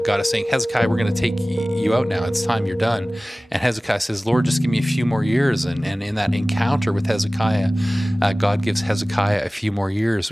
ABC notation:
X:1
M:4/4
L:1/8
Q:"Swing 16ths" 1/4=77
K:G#phr
V:1 name="Tine electric piano"
^A2 B2 A3 z | z8 | z8 |]
V:2 name="Tine electric piano" clef=bass
z2 [G,,F,B,] z4 z | z3 [C,E,B,]3 z2 | [G,,F,B,] z2 [G,,F,B,] z4 |]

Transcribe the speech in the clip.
God is saying, Hezekiah, we're going to take you out now. It's time you're done. And Hezekiah says, Lord, just give me a few more years. And, and in that encounter with Hezekiah, uh, God gives Hezekiah a few more years.